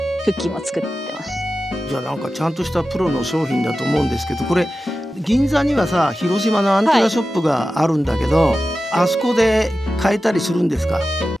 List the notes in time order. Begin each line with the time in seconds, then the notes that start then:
Already playing: D#2 C#5
0.19 D#5
0.37 A3 C#4 D#4 F#4 B4
0.63 C#5
0.82 A3 C#4 D#4 F#4 D#5
1.16 E5
1.26 G#1 F#5
1.71 G#3 C4 D#4 F#4 D#5
2.16 G#3 C4 D#4 F#4 C5
2.61 E1 B4
2.85 C#5
3.06 G#3 B3 E4 F#4 D#5
3.29 E5
3.50 G#3 B3 E4 F#4 F#5
3.74 E5
3.96 D#2 G5
4.41 A#3 C#4 D#4 G4
4.87 A#3 C#4 D#4 G4
5.31 G#1 C5
5.55 C#5
5.70 E5
5.77 G#3 C4 D#4 F#4 D#5
6.21 G#3 C4 D#4 F#4 D#5
6.68 E5
7.12 G#3 B3 C#4 E4
7.59 G#3 B3 C#4 E4
8.04 C#2 B4
8.30 C#5
8.50 G#3 B3 C#4 E4 G#4 D#5
8.75 E5
8.95 G#3 B3 C#4 E4 G#4 C#5
9.19 B4
9.41 C#2 A4
9.86 F#3 A3 C#4 E4 F#4
10.32 F#3 A3 C#4 E4 F#4
10.75 D#2 C#5
11.01 D#5
11.20 F#3 A3 C#4 D#4 F#4 B4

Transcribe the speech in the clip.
クッキーも作ってます。じゃあなんかちゃんとしたプロの商品だと思うんですけどこれ銀座にはさ広島のアンテナショップがあるんだけど、あそこで買えたりするんですか？